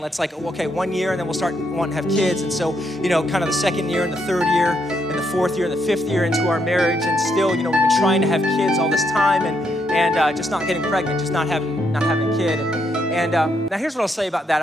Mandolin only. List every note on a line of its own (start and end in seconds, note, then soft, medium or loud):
3.46 3.95 D5 medium
3.93 4.16 E5 medium
4.16 4.40 F#5 medium
4.41 4.65 A5 medium
4.65 4.89 F#5 medium
4.90 5.14 E5 medium
5.14 5.80 D5 soft
6.32 6.78 F#5 medium
6.79 7.01 G5 medium
7.02 7.24 A5 medium
7.25 7.48 C6 medium
7.49 7.73 B5 medium
7.73 7.96 A5 medium
7.96 8.43 G5 medium
8.43 8.68 A5 medium
8.68 8.91 G5 medium
8.91 9.16 A5 medium
9.17 9.40 A5 medium
9.41 9.64 F#5 medium
9.65 9.89 F#5 medium
9.89 10.13 A5 medium
10.13 10.60 F#5 medium
10.60 10.84 E5 medium
10.83 11.07 D5 medium
11.06 11.51 F#5 medium
12.01 12.50 D5 medium
12.48 12.72 E5 medium
12.73 12.97 F#5 medium
12.94 13.68 E5 medium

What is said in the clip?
Let's like okay, one year, and then we'll start wanting to have kids, and so you know, kind of the second year, and the third year, and the fourth year, and the fifth year into our marriage, and still, you know, we've been trying to have kids all this time, and and uh, just not getting pregnant, just not having not having a kid, and and uh, now here's what I'll say about that.